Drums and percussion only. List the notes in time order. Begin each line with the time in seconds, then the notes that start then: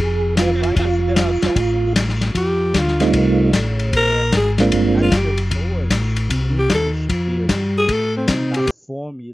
0.37 snare, hi-hat pedal, ride
0.63 ride
0.77 kick, ride
1.16 snare, hi-hat pedal, ride
1.42 snare, ride
1.56 kick, ride
1.96 snare, hi-hat pedal, ride
2.09 snare
2.21 snare, ride
2.35 kick, ride
2.74 kick, snare, hi-hat pedal, ride
2.88 snare
3.00 snare, ride
3.13 kick, ride
3.53 kick, snare, hi-hat pedal, ride
3.79 ride
3.93 kick, ride
4.32 kick, snare, hi-hat pedal, ride
4.58 snare, ride
4.72 kick, ride
5.12 kick, snare, hi-hat pedal, ride
5.38 ride
5.51 kick, ride
5.91 kick, snare, hi-hat pedal, ride
6.16 ride
6.30 kick, ride
6.70 kick, snare, hi-hat pedal, ride
7.10 kick, ride
7.49 kick, snare, hi-hat pedal, ride
7.89 kick, ride
8.28 kick, snare, hi-hat pedal, ride
8.54 ride
8.67 kick, ride